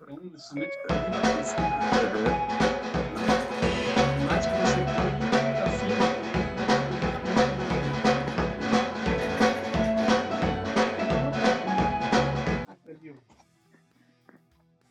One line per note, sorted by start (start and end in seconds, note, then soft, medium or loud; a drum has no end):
0.57 0.91 C#5 medium
0.88 1.11 E2 medium
0.88 1.11 B2 medium
0.88 1.11 E3 medium
0.88 1.10 G#3 medium
0.88 1.10 B3 medium
0.88 1.09 G#4 medium
0.88 1.02 B4 medium
0.88 1.02 E5 medium
0.88 1.12 E5 medium
0.88 1.02 G#5 loud
0.88 kick loud
0.88 snare soft
1.10 1.21 E3 soft
1.10 1.22 G#3 soft
1.10 1.22 B3 soft
1.10 1.23 G#4 medium
1.10 1.18 B4 medium
1.10 1.19 E5 medium
1.10 1.23 E5 medium
1.10 1.19 G#5 medium
1.10 snare soft
1.22 1.45 E3 medium
1.22 1.43 G#4 medium
1.22 1.37 B4 medium
1.22 1.55 E5 medium
1.22 1.37 E5 medium
1.22 1.37 G#5 medium
1.22 kick medium
1.22 snare loud
1.22 hi-hat pedal medium
1.44 1.56 E3 soft
1.44 1.57 G#3 soft
1.44 1.57 B3 soft
1.44 1.57 G#4 medium
1.44 1.52 B4 medium
1.44 1.53 E5 medium
1.44 1.53 G#5 medium
1.44 snare soft
1.57 1.79 E2 medium
1.57 1.79 B2 medium
1.57 1.79 E3 medium
1.57 1.79 G#3 medium
1.57 1.78 B3 medium
1.57 1.78 G#4 medium
1.57 1.71 B4 medium
1.57 1.71 E5 medium
1.57 1.89 G#5 loud
1.57 1.72 G#5 medium
1.57 kick loud
1.57 snare soft
1.79 1.90 E3 soft
1.79 1.90 G#3 soft
1.79 1.92 B3 soft
1.79 1.91 G#4 medium
1.79 1.86 B4 medium
1.79 1.87 E5 medium
1.79 1.87 G#5 medium
1.79 snare soft
1.86 snare soft
1.91 2.13 E3 medium
1.91 2.11 G#4 medium
1.91 2.23 F#5 medium
1.91 2.05 G#5 medium
1.91 kick medium
1.91 snare loud
1.91 hi-hat pedal medium
2.13 2.25 E3 soft
2.13 2.25 G#3 soft
2.13 2.25 B3 soft
2.13 2.25 G#4 medium
2.13 2.21 B4 medium
2.13 2.21 E5 medium
2.13 2.22 G#5 loud
2.13 snare soft
2.25 2.47 E2 medium
2.25 2.47 B2 medium
2.25 2.48 E3 medium
2.25 2.47 G#3 medium
2.25 2.47 B3 medium
2.25 2.46 G#4 medium
2.25 2.38 B4 loud
2.25 2.39 E5 medium
2.25 2.90 G#5 medium
2.25 2.39 G#5 loud
2.25 kick loud
2.25 snare soft
2.46 2.59 E3 soft
2.46 2.60 G#3 soft
2.46 2.60 B3 medium
2.46 2.59 G#4 medium
2.46 2.54 B4 medium
2.46 2.55 E5 medium
2.46 2.55 G#5 medium
2.46 snare soft
2.59 2.82 E3 medium
2.59 2.82 G#3 medium
2.59 2.82 B3 medium
2.59 2.80 G#4 medium
2.59 2.72 B4 medium
2.59 2.73 E5 medium
2.59 kick medium
2.59 snare loud
2.59 hi-hat pedal medium
2.80 2.94 G#3 soft
2.80 2.94 B3 medium
2.80 2.94 G#4 medium
2.80 2.88 B4 loud
2.80 2.89 E5 loud
2.80 2.89 G#5 loud
2.80 snare soft
2.84 2.94 E3 soft
2.93 3.16 E2 medium
2.93 3.16 B2 medium
2.93 3.16 E3 medium
2.93 3.15 G#3 medium
2.93 3.15 B3 medium
2.93 3.14 G#4 loud
2.93 3.07 B4 medium
2.93 3.07 E5 medium
2.93 3.08 G#5 loud
2.93 kick loud
2.93 snare soft
3.15 3.26 E3 soft
3.15 3.26 G#3 medium
3.15 3.27 B3 medium
3.15 3.28 G#4 medium
3.15 3.23 B4 loud
3.15 3.23 E5 medium
3.15 3.24 G#5 loud
3.15 snare soft
3.22 snare soft
3.27 3.49 E3 medium
3.27 3.50 G#3 medium
3.27 3.49 B3 medium
3.27 3.48 G#4 medium
3.27 3.41 B4 medium
3.27 3.42 E5 medium
3.27 3.42 G#5 loud
3.27 kick medium
3.27 snare loud
3.27 hi-hat pedal medium
3.49 3.60 E3 soft
3.49 3.61 G#3 soft
3.49 3.61 B3 medium
3.49 3.62 G#4 medium
3.49 3.57 B4 loud
3.49 3.57 E5 loud
3.49 3.58 G#5 loud
3.49 snare soft
3.56 snare soft
3.61 3.77 E1 loud
3.61 3.83 E2 medium
3.61 3.83 B2 medium
3.61 3.84 E3 medium
3.61 3.84 G#3 medium
3.61 3.83 B3 medium
3.61 3.82 E4 medium
3.61 3.75 B4 loud
3.61 3.96 B4 medium
3.61 3.75 E5 medium
3.61 3.76 G#5 loud
3.61 kick loud
3.61 snare soft
3.61 crash loud
3.83 3.92 B1 medium
3.83 3.94 E3 soft
3.83 3.95 G#3 soft
3.83 3.95 B3 medium
3.83 3.95 E4 medium
3.83 3.90 B4 medium
3.83 3.91 E5 medium
3.83 3.91 G#5 medium
3.83 snare soft
3.95 4.19 C#2 medium
3.95 4.17 E2 medium
3.95 4.18 B2 medium
3.95 4.18 E3 medium
3.95 4.17 G#3 medium
3.95 4.17 B3 medium
3.95 4.16 E4 medium
3.95 4.09 B4 medium
3.95 4.31 C#5 medium
3.95 4.09 E5 medium
3.95 4.09 G#5 medium
3.95 snare loud
3.95 hi-hat pedal medium
4.17 4.28 E3 soft
4.17 4.29 G#3 soft
4.17 4.30 B3 soft
4.17 4.30 E4 medium
4.17 4.25 B4 medium
4.17 4.25 E5 medium
4.17 4.25 G#5 medium
4.17 snare soft
4.29 4.53 E2 medium
4.29 4.51 E3 medium
4.29 4.52 G#3 medium
4.29 4.52 B3 medium
4.29 4.51 E4 medium
4.29 4.43 B4 medium
4.29 4.43 E5 medium
4.29 4.65 E5 loud
4.29 4.43 G#5 loud
4.29 kick loud
4.29 snare soft
4.41 snare soft
4.50 4.64 E3 soft
4.50 4.64 G#3 soft
4.50 4.64 B3 soft
4.50 4.64 E4 medium
4.50 4.58 B4 medium
4.50 4.59 E5 medium
4.50 4.59 B5 medium
4.50 snare soft
4.58 snare soft
4.62 4.86 C#2 loud
4.62 4.86 B2 medium
4.62 4.86 E3 medium
4.62 4.87 G#3 medium
4.62 4.85 B3 medium
4.62 4.85 E4 medium
4.62 4.76 B4 medium
4.62 4.77 E5 medium
4.62 4.87 F#5 loud
4.62 4.77 G#5 medium
4.62 snare medium
4.62 hi-hat pedal medium
4.85 4.97 E3 soft
4.85 4.98 G#3 soft
4.85 4.98 B3 soft
4.85 4.98 E4 soft
4.85 4.93 B4 medium
4.85 4.93 E5 medium
4.85 5.00 E5 loud
4.85 4.94 G#5 medium
4.85 snare soft
4.92 snare soft
4.97 5.20 C#2 medium
4.97 5.19 E2 medium
4.97 5.20 B2 medium
4.97 5.20 E3 medium
4.97 5.20 G#3 medium
4.97 5.20 B3 medium
4.97 5.19 E4 medium
4.97 5.11 B4 medium
4.97 5.11 E5 medium
4.97 5.33 F#5 loud
4.97 5.12 G#5 loud
4.97 kick loud
4.97 snare soft
5.19 5.31 E3 soft
5.19 5.31 G#3 medium
5.19 5.31 B3 medium
5.19 5.32 E4 medium
5.19 5.26 B4 medium
5.19 5.27 E5 medium
5.19 5.27 G#5 medium
5.19 snare soft
5.32 5.54 C#2 medium
5.32 5.54 E2 medium
5.32 5.54 B2 medium
5.32 5.54 E3 medium
5.32 5.54 G#3 medium
5.32 5.53 B3 medium
5.32 5.53 E4 medium
5.32 5.45 B4 medium
5.32 5.64 E5 loud
5.32 5.46 G#5 medium
5.32 snare loud
5.32 hi-hat pedal medium
5.53 5.65 E3 soft
5.53 5.65 G#3 soft
5.53 5.66 B3 medium
5.53 5.66 E4 medium
5.53 5.61 B4 medium
5.53 5.61 E5 medium
5.53 5.62 G#5 medium
5.53 snare soft
5.65 5.88 G#1 medium
5.65 5.88 E3 medium
5.65 5.88 G#3 medium
5.65 5.87 B3 medium
5.65 5.86 E4 medium
5.65 5.79 B4 loud
5.65 5.87 B4 medium
5.65 5.79 E5 medium
5.65 5.80 G#5 loud
5.65 kick loud
5.65 snare soft
5.77 snare soft
5.87 5.99 E3 soft
5.87 5.99 G#3 medium
5.87 6.00 B3 soft
5.87 6.00 E4 medium
5.87 5.95 B4 medium
5.87 6.20 B4 medium
5.87 5.95 E5 medium
5.87 5.96 G#5 medium
5.87 snare soft
5.94 snare soft
5.99 6.23 E1 medium
5.99 6.21 E2 medium
5.99 6.22 E3 medium
5.99 6.22 G#3 medium
5.99 6.22 B3 medium
5.99 6.21 E4 medium
5.99 6.13 E5 medium
5.99 6.14 G#5 medium
5.99 snare loud
5.99 hi-hat pedal medium
6.21 6.33 E3 soft
6.21 6.34 G#3 soft
6.21 6.34 B3 soft
6.21 6.34 E4 medium
6.21 6.29 B4 medium
6.21 6.29 E5 medium
6.21 6.29 G#5 medium
6.21 snare soft
6.33 6.49 E1 loud
6.33 6.56 E2 loud
6.33 6.56 B2 medium
6.33 6.56 E3 loud
6.33 6.56 G#3 loud
6.33 6.55 B3 loud
6.33 6.54 E4 medium
6.33 6.46 B4 loud
6.33 6.47 E5 loud
6.33 6.47 G#5 loud
6.33 kick loud
6.33 snare soft
6.55 6.64 B1 medium
6.55 6.68 E3 medium
6.55 6.68 G#3 medium
6.55 6.68 B3 medium
6.55 6.68 E4 medium
6.55 6.63 B4 medium
6.55 6.63 E5 medium
6.55 6.63 G#5 loud
6.55 snare soft
6.67 6.91 C#2 medium
6.67 6.90 E2 medium
6.67 6.90 B2 medium
6.67 6.90 E3 medium
6.67 6.89 G#3 loud
6.67 6.89 B3 medium
6.67 6.88 E4 medium
6.67 6.81 B4 medium
6.67 6.81 E5 medium
6.67 6.82 G#5 loud
6.67 snare loud
6.67 hi-hat pedal medium
6.89 7.00 E3 soft
6.89 7.01 G#3 medium
6.89 7.01 B3 medium
6.89 7.01 E4 medium
6.89 6.97 B4 medium
6.89 6.97 E5 medium
6.89 6.98 G#5 loud
6.89 snare soft
7.00 7.24 E2 medium
7.00 7.23 E3 medium
7.00 7.24 G#3 medium
7.00 7.23 B3 medium
7.00 7.22 E4 medium
7.00 7.14 B4 loud
7.00 7.15 E5 loud
7.00 7.15 G#5 loud
7.00 kick loud
7.00 snare soft
7.22 7.35 E3 soft
7.22 7.35 G#3 medium
7.22 7.36 B3 medium
7.22 7.35 E4 medium
7.22 7.30 B4 loud
7.22 7.31 E5 medium
7.22 7.31 G#5 loud
7.22 snare soft
7.30 snare soft
7.35 7.58 C#2 medium
7.35 7.58 E2 medium
7.35 7.58 B2 medium
7.35 7.58 E3 medium
7.35 7.57 G#3 medium
7.35 7.57 B3 loud
7.35 7.56 E4 loud
7.35 7.48 B4 medium
7.35 7.49 E5 medium
7.35 7.49 G#5 loud
7.35 snare loud
7.35 hi-hat pedal medium
7.56 7.69 E3 soft
7.56 7.69 G#3 medium
7.56 7.69 B3 soft
7.56 7.69 E4 medium
7.56 7.64 B4 medium
7.56 7.65 E5 medium
7.56 7.65 G#5 loud
7.56 snare soft
7.64 snare soft
7.69 7.93 C#2 loud
7.69 7.91 E2 loud
7.69 7.91 B2 medium
7.69 7.91 E3 loud
7.69 7.91 G#3 loud
7.69 7.90 B3 loud
7.69 7.89 E4 loud
7.69 7.82 B4 loud
7.69 7.83 E5 loud
7.69 7.83 G#5 loud
7.69 kick loud
7.69 snare soft
7.82 snare soft
7.90 8.03 E3 medium
7.90 8.03 G#3 medium
7.90 8.03 B3 medium
7.90 8.03 E4 medium
7.90 7.99 B4 medium
7.90 7.99 E5 medium
7.90 7.99 G#5 medium
7.90 snare soft
8.03 8.27 C#2 medium
8.03 8.25 E2 medium
8.03 8.25 B2 medium
8.03 8.26 E3 medium
8.03 8.25 G#3 medium
8.03 8.24 B3 medium
8.03 8.24 E4 loud
8.03 8.17 B4 medium
8.03 8.17 E5 medium
8.03 8.18 G#5 medium
8.03 snare loud
8.03 hi-hat pedal medium
8.25 8.36 E3 soft
8.25 8.37 G#3 medium
8.25 8.37 B3 medium
8.25 8.37 E4 medium
8.25 8.33 B4 medium
8.25 8.33 E5 medium
8.25 8.34 G#5 loud
8.25 snare soft
8.37 8.60 G#1 medium
8.37 8.59 E3 medium
8.37 8.59 G#3 medium
8.37 8.59 B3 medium
8.37 8.58 E4 medium
8.37 8.51 B4 loud
8.37 8.51 E5 loud
8.37 8.52 G#5 loud
8.37 kick loud
8.37 snare soft
8.58 8.70 E3 soft
8.58 8.71 G#3 medium
8.58 8.71 B3 medium
8.58 8.71 E4 medium
8.58 8.66 B4 medium
8.58 8.67 E5 medium
8.58 8.67 G#5 loud
8.58 snare soft
8.66 8.84 B4 medium
8.66 snare soft
8.71 8.94 E1 loud
8.71 8.93 E2 medium
8.71 8.93 B2 medium
8.71 8.94 E3 medium
8.71 8.94 G#3 medium
8.71 8.94 B3 medium
8.71 8.93 E4 medium
8.71 8.84 E5 medium
8.71 8.85 G#5 loud
8.71 snare loud
8.71 hi-hat pedal medium
8.91 9.06 G#3 soft
8.91 9.06 B3 medium
8.91 9.06 E4 medium
8.91 9.00 B4 medium
8.91 9.01 E5 medium
8.91 9.01 G#5 loud
8.91 snare soft
8.96 9.04 E3 soft
9.00 snare soft
9.05 9.20 A1 loud
9.05 9.28 A2 medium
9.05 9.28 E3 medium
9.05 9.28 A3 medium
9.05 9.26 C#4 loud
9.05 9.25 E4 medium
9.05 9.41 B4 medium
9.05 9.18 C#5 medium
9.05 9.19 E5 medium
9.05 9.19 A5 loud
9.05 kick loud
9.05 snare soft
9.17 snare soft
9.26 9.36 E2 medium
9.26 9.39 A3 soft
9.26 9.39 C#4 medium
9.26 9.39 E4 medium
9.26 9.34 C#5 medium
9.26 9.35 E5 medium
9.26 9.35 A5 medium
9.26 snare soft
9.39 9.62 F#2 loud
9.39 9.61 A2 medium
9.39 9.62 E3 medium
9.39 9.62 A3 medium
9.39 9.61 C#4 medium
9.39 9.60 E4 medium
9.39 9.53 C#5 medium
9.39 9.76 C#5 medium
9.39 9.53 E5 medium
9.39 9.54 A5 medium
9.39 snare loud
9.39 hi-hat pedal medium
9.61 9.74 A3 soft
9.61 9.74 C#4 soft
9.61 9.74 E4 medium
9.61 9.69 C#5 medium
9.61 9.69 E5 medium
9.61 9.70 A5 medium
9.61 snare soft
9.73 9.96 A2 loud
9.73 9.96 E3 medium
9.73 9.96 A3 medium
9.73 9.96 C#4 medium
9.73 9.95 E4 medium
9.73 9.86 C#5 loud
9.73 9.87 E5 medium
9.73 10.08 E5 medium
9.73 9.88 A5 loud
9.73 kick loud
9.73 snare soft
9.95 10.07 A3 soft
9.95 10.08 C#4 soft
9.95 10.08 E4 medium
9.95 10.03 C#5 medium
9.95 10.03 E5 medium
9.95 10.03 A5 medium
9.95 snare soft
10.02 snare soft
10.07 10.31 F#2 medium
10.07 10.30 A2 medium
10.07 10.30 E3 medium
10.07 10.30 A3 medium
10.07 10.29 C#4 medium
10.07 10.27 E4 medium
10.07 10.21 C#5 medium
10.07 10.31 F#5 medium
10.07 10.21 A5 medium
10.07 snare loud
10.07 hi-hat pedal medium
10.28 10.41 A3 soft
10.28 10.41 C#4 medium
10.28 10.41 E4 medium
10.28 10.37 C#5 medium
10.28 10.37 E5 medium
10.28 10.36 E5 medium
10.28 10.38 A5 medium
10.28 snare soft
10.36 snare soft
10.41 10.65 F#2 loud
10.41 10.64 A2 medium
10.41 10.64 E3 medium
10.41 10.64 A3 medium
10.41 10.64 C#4 medium
10.41 10.63 E4 medium
10.41 10.55 C#5 loud
10.41 10.55 E5 medium
10.41 10.74 F#5 loud
10.41 10.56 A5 loud
10.41 kick loud
10.41 snare soft
10.63 10.75 A3 soft
10.63 10.76 C#4 soft
10.63 10.76 E4 medium
10.63 10.71 C#5 medium
10.63 10.72 E5 medium
10.63 10.72 A5 medium
10.63 snare soft
10.74 10.99 F#2 medium
10.74 10.98 A2 medium
10.74 10.98 E3 medium
10.74 10.98 A3 medium
10.74 10.97 C#4 medium
10.74 10.95 E4 medium
10.74 10.89 C#5 medium
10.74 10.89 E5 medium
10.74 10.90 A5 medium
10.74 snare loud
10.74 hi-hat pedal medium
10.96 11.09 A3 soft
10.96 11.10 C#4 soft
10.96 11.09 E4 medium
10.96 11.05 C#5 medium
10.96 11.05 E5 medium
10.96 11.45 E5 loud
10.96 11.06 A5 medium
10.96 snare soft
11.09 11.33 C#2 medium
11.09 11.32 E3 medium
11.09 11.32 A3 medium
11.09 11.31 C#4 medium
11.09 11.29 E4 medium
11.09 11.23 C#5 loud
11.09 11.23 E5 medium
11.09 11.24 A5 loud
11.09 kick loud
11.09 snare soft
11.31 11.43 A3 soft
11.31 11.43 C#4 soft
11.31 11.44 E4 medium
11.31 11.40 C#5 medium
11.31 11.40 E5 medium
11.31 11.40 A5 medium
11.31 snare soft
11.38 snare soft
11.43 11.67 A1 medium
11.43 11.66 A2 medium
11.43 11.66 E3 medium
11.43 11.65 A3 medium
11.43 11.64 C#4 medium
11.43 11.63 E4 medium
11.43 11.57 C#5 medium
11.43 11.57 E5 medium
11.43 11.65 F#5 medium
11.43 11.58 A5 medium
11.43 snare loud
11.43 hi-hat pedal medium
11.65 11.78 A3 soft
11.65 11.78 C#4 soft
11.65 11.77 E4 soft
11.65 11.73 C#5 medium
11.65 11.74 E5 medium
11.65 12.65 G#5 loud
11.65 11.74 A5 medium
11.65 snare soft
11.77 11.93 E1 loud
11.77 12.00 E2 medium
11.77 12.00 B2 medium
11.77 12.00 E3 medium
11.77 11.99 G#3 medium
11.77 11.99 B3 medium
11.77 11.98 E4 medium
11.77 11.91 B4 loud
11.77 11.92 E5 medium
11.77 11.92 G#5 loud
11.77 kick loud
11.77 snare soft
11.99 12.08 B1 medium
11.99 12.11 E3 medium
11.99 12.11 G#3 soft
11.99 12.12 B3 medium
11.99 12.12 E4 medium
11.99 12.07 B4 medium
11.99 12.08 E5 medium
11.99 12.08 G#5 medium
11.99 snare soft
12.11 12.36 C#2 medium
12.11 12.34 E2 medium
12.11 12.34 B2 medium
12.11 12.34 E3 medium
12.11 12.34 G#3 loud
12.11 12.32 B3 medium
12.11 12.31 E4 loud
12.11 12.25 B4 medium
12.11 12.26 E5 medium
12.11 12.26 G#5 loud
12.11 snare loud
12.11 hi-hat pedal medium
12.33 12.44 E3 soft
12.33 12.45 G#3 medium
12.33 12.46 B3 medium
12.33 12.46 E4 medium
12.33 12.42 B4 medium
12.33 12.42 E5 medium
12.33 12.42 G#5 loud
12.33 snare soft
12.45 12.65 E2 loud
12.45 12.65 E3 medium
12.45 12.65 G#3 medium
12.45 12.65 B3 medium
12.45 12.65 E4 medium
12.45 12.59 B4 loud
12.45 12.60 E5 loud
12.45 12.60 G#5 loud
12.45 kick loud
12.45 snare soft